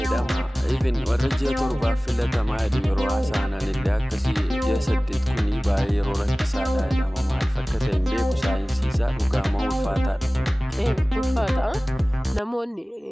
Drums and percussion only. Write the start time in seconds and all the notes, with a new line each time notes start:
0.04 open hi-hat
0.18 closed hi-hat
0.30 kick, clap, closed hi-hat
0.55 open hi-hat
0.69 closed hi-hat
0.81 kick, closed hi-hat
1.06 open hi-hat
1.20 closed hi-hat
1.31 kick, clap, closed hi-hat
1.57 open hi-hat
1.70 closed hi-hat
1.82 kick, closed hi-hat
2.08 open hi-hat
2.21 closed hi-hat
2.33 kick, clap, closed hi-hat
2.59 open hi-hat
2.72 closed hi-hat
2.84 kick, closed hi-hat
3.09 open hi-hat
3.23 closed hi-hat
3.35 kick, clap, closed hi-hat
3.60 open hi-hat
3.74 closed hi-hat
3.86 kick, closed hi-hat
4.11 open hi-hat
4.25 closed hi-hat
4.36 kick, clap, closed hi-hat
4.62 open hi-hat
4.76 closed hi-hat
4.87 kick, closed hi-hat
5.13 open hi-hat
5.26 closed hi-hat
5.38 kick, clap, closed hi-hat
5.64 open hi-hat
5.77 closed hi-hat
5.89 kick, closed hi-hat
6.15 open hi-hat
6.28 closed hi-hat
6.40 kick, clap, closed hi-hat
6.65 open hi-hat
6.79 closed hi-hat
6.91 kick, closed hi-hat
7.16 open hi-hat
7.30 closed hi-hat
7.41 kick, clap, closed hi-hat
7.67 open hi-hat
7.81 closed hi-hat
7.92 kick, closed hi-hat
8.18 open hi-hat
8.31 closed hi-hat
8.43 kick, clap, closed hi-hat
8.69 open hi-hat
8.82 closed hi-hat
8.94 kick, closed hi-hat
9.20 open hi-hat
9.33 closed hi-hat
9.45 kick, clap, closed hi-hat
9.70 open hi-hat
9.84 closed hi-hat
9.96 kick, closed hi-hat
10.21 open hi-hat
10.35 closed hi-hat
10.47 kick, clap, closed hi-hat
10.72 open hi-hat
10.86 closed hi-hat
10.98 kick, closed hi-hat
11.23 open hi-hat
11.37 closed hi-hat
11.48 kick, clap, closed hi-hat
11.74 open hi-hat
11.87 closed hi-hat
11.99 kick, closed hi-hat
12.25 open hi-hat